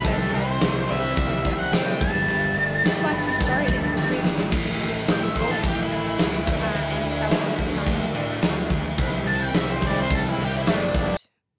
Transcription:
0.02 fingered electric bass C2, overdriven electric guitar C3 G3 C4, lead electric guitar A4, kick, crash
0.19 snare
0.32 fingered electric bass C2, overdriven electric guitar C3, lead electric guitar C5
0.60 fingered electric bass C2, overdriven electric guitar C4, snare, crash
0.86 overdriven electric guitar G3 C4 E4
0.91 fingered electric bass C2, overdriven electric guitar C3, lead electric guitar E5
1.16 fingered electric bass C2, overdriven electric guitar G3, lead electric guitar E5, kick, crash
1.45 fingered electric bass C2, overdriven electric guitar C3, kick
1.59 lead electric guitar F#5
1.71 overdriven electric guitar C3 G3 C4, fingered electric bass C3, lead electric guitar G5, snare, crash
1.75 overdriven electric guitar C4
2.00 fingered electric bass G1, overdriven electric guitar G2 D3 G3, lead electric guitar A5, kick
2.04 overdriven electric guitar G3
2.17 snare
2.27 fingered electric bass G1, overdriven electric guitar G3, crash
2.56 fingered electric bass G1, overdriven electric guitar A3
2.83 fingered electric bass G2, overdriven electric guitar G2 D3 G4, snare, crash
2.87 overdriven electric guitar G3
3.13 fingered electric bass G1, overdriven electric guitar B4
3.40 fingered electric bass G1, overdriven electric guitar D4, kick, crash
3.67 fingered electric bass D2, overdriven electric guitar D3 G3 A3, kick
3.72 overdriven electric guitar G2
3.96 fingered electric bass G1, overdriven electric guitar G4, snare
4.10 snare
4.24 fingered electric bass G1, overdriven electric guitar D4, snare
4.38 snare
4.51 fingered electric bass A1, overdriven electric guitar A2 E3 A3, kick, crash
4.81 fingered electric bass A1, crash
5.08 fingered electric bass A1, snare, crash
5.12 lead electric guitar G5
5.23 lead electric guitar E5
5.35 fingered electric bass A1, overdriven electric guitar E3 A3, lead electric guitar C5, kick, crash
5.39 overdriven electric guitar A2
5.51 lead electric guitar A4
5.63 fingered electric bass A1, lead electric guitar G4, kick, crash
5.83 lead electric guitar E4
5.91 fingered electric bass A1, lead electric guitar E4, crash
6.18 fingered electric bass C#2, overdriven electric guitar A2 E3, snare, crash
6.23 overdriven electric guitar A3
6.44 fingered electric bass D2, overdriven electric guitar D3 A3, kick, crash
6.49 overdriven electric guitar D4
6.74 fingered electric bass D2, crash
7.02 fingered electric bass D2, crash
7.30 overdriven electric guitar D3 A3, fingered electric bass D3, snare, crash
7.35 overdriven electric guitar D4
7.58 fingered electric bass D2, kick, crash
7.74 snare
7.86 fingered electric bass D2, kick, crash
8.14 fingered electric bass A2, overdriven electric guitar A3 D4, crash
8.18 overdriven electric guitar D3
8.42 fingered electric bass D2, snare, crash
8.70 fingered electric bass D2, kick, crash
8.98 fingered electric bass C2, overdriven electric guitar C3 G3 C4, kick, crash
9.26 fingered electric bass C2, lead electric guitar A5, crash
9.42 lead electric guitar G5
9.53 fingered electric bass C2, lead electric guitar E5, snare, crash
9.71 lead electric guitar C5
9.81 fingered electric bass C2, overdriven electric guitar C3 G3 C4, kick, crash
9.87 lead electric guitar D5
10.00 lead electric guitar C5
10.10 fingered electric bass C2, kick, crash
10.14 lead electric guitar A4
10.29 lead electric guitar E4
10.37 fingered electric bass C2, crash
10.44 lead electric guitar G4
10.57 lead electric guitar E4
10.65 fingered electric bass F#1, overdriven electric guitar C3 G3, snare, crash
10.70 overdriven electric guitar C4, lead electric guitar D4
10.92 fingered electric bass G1, overdriven electric guitar G2 D3, kick, crash
10.97 overdriven electric guitar G3, lead electric guitar D4

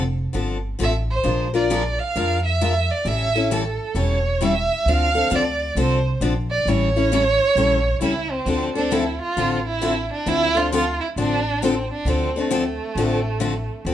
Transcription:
Already playing: upright bass F1
0.33 upright bass G1, steel-string acoustic guitar D3 F3 C4 D4 A4
0.79 upright bass A1, steel-string acoustic guitar D3 F3 C4 D4 A4
0.83 violin E5
1.11 violin C5
1.24 upright bass A#1, steel-string acoustic guitar F3 G#3 D4 F4 A#4
1.54 steel-string acoustic guitar D4 F4 A#4, violin D5
1.70 steel-string acoustic guitar F3 G#3 D4 F4 A#4
1.99 violin F5
2.16 upright bass F2, steel-string acoustic guitar F3 G#3 D4 F4 A#4
2.45 violin E5
2.61 steel-string acoustic guitar F3 G#3 D4 F4 A#4
2.91 violin D5
3.05 upright bass A1, steel-string acoustic guitar E3 G3 C#4 E4 A4, violin E5
3.35 steel-string acoustic guitar C#4 E4 A4
3.51 steel-string acoustic guitar E3 G3 C#4 E4 A4, violin A4
3.95 upright bass E1, steel-string acoustic guitar E3 G3 C#4 E4 A4
3.99 violin C#5
4.41 steel-string acoustic guitar E3 G3 C#4 E4 A4, violin E5
4.86 upright bass D2, steel-string acoustic guitar D3 F3 C4 D4 A4, violin F5
5.15 steel-string acoustic guitar C4 D4 A4
5.30 upright bass D2, steel-string acoustic guitar D3 F3 C4 D4 A4
5.35 violin D5
5.75 upright bass C2, steel-string acoustic guitar D3 F3 C4 D4 A4
5.80 violin C5
6.21 upright bass A#1, steel-string acoustic guitar D3 F3 C4 D4 A4
6.51 violin D5
6.65 upright bass A1, steel-string acoustic guitar E3 G3 C#4 E4 A4, violin C#5
6.96 steel-string acoustic guitar C#4 E4 A4
7.12 steel-string acoustic guitar E3 G3 C#4 E4 A4
7.55 upright bass A#1, steel-string acoustic guitar E3 G3 C#4 E4 A4
8.01 upright bass C#2, steel-string acoustic guitar E3 G3 C#4 E4 A4, violin E4
8.31 violin C4
8.46 upright bass D2, steel-string acoustic guitar D3 F3 C4 D4 A4
8.75 steel-string acoustic guitar C4 D4 A4, violin D4
8.91 steel-string acoustic guitar D3 F3 C4 D4 A4, violin E4
9.21 violin F4
9.37 upright bass A1, steel-string acoustic guitar D3 F3 C4 D4 A4
9.67 violin E4
9.82 steel-string acoustic guitar D3 F3 C4 D4 A4
10.13 violin D4
10.26 upright bass D2, steel-string acoustic guitar D3 F3 C4 D4 A4, violin E4
10.55 steel-string acoustic guitar C4 D4 A4, violin F4
10.72 steel-string acoustic guitar D3 F3 C4 D4 A4, violin F4
11.01 violin E4
11.16 upright bass A1, steel-string acoustic guitar D3 F3 C4 D4 A4, violin D4
11.62 steel-string acoustic guitar D3 F3 C4 D4 A4, violin C4
11.93 violin D4
12.05 upright bass D2, steel-string acoustic guitar D3 F3 C4 D4 A4
12.09 violin C4
12.36 violin A3, steel-string acoustic guitar C4 D4 A4
12.51 steel-string acoustic guitar D3 F3 C4 D4 A4
12.95 upright bass A1, steel-string acoustic guitar D3 F3 C4 D4 A4
13.40 steel-string acoustic guitar D3 F3 C4 D4 A4
13.85 upright bass D2, steel-string acoustic guitar D3 F3 C4 D4 A4

